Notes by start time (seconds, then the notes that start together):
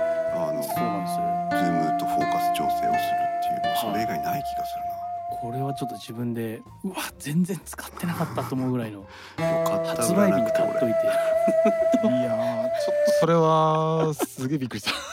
Already playing: E3 B3 E4 F4 B4 E5
0.68 F5 A5
0.76 F3
1.51 D4
2.21 F4
2.93 A4
3.64 D5
9.38 E3 E5
12.78 D5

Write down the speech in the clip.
あのそうなんです。ズームとフォーカス調整をするっていうもうそれ以外ない気がするな、これはちょっと自分でうわ全然使ってなかったと思うぐらいのよかった発売日に買っといて。いやー。ちょっとそれはすげえびっくりした。